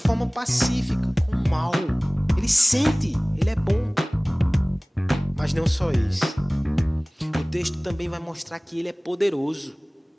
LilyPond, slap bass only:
\new Staff \with { instrumentName = "Slap bass" } { \clef bass \time 4/4 \key ces \lydian \tempo 4 = 107 b,,8 r16 b,16 b,,8 b,,8 r16 b,,16 b,8 r16 b,,16 fis,,16 g,,16 | gis,,8 r16 gis,16 gis,,8 gis,,8 r16 gis,,16 gis,8 r16 gis,,16 e,,16 f,,16 | ges,,8 r16 ges,16 ges,,8 ges,,8 r16 ges,,16 ges,8 r16 ges,,16 des,16 d,16 | ees,8 r16 ees16 ees,8 ees,8 r16 ees,16 ees8 r16 ees,16 des,16 d,16 | }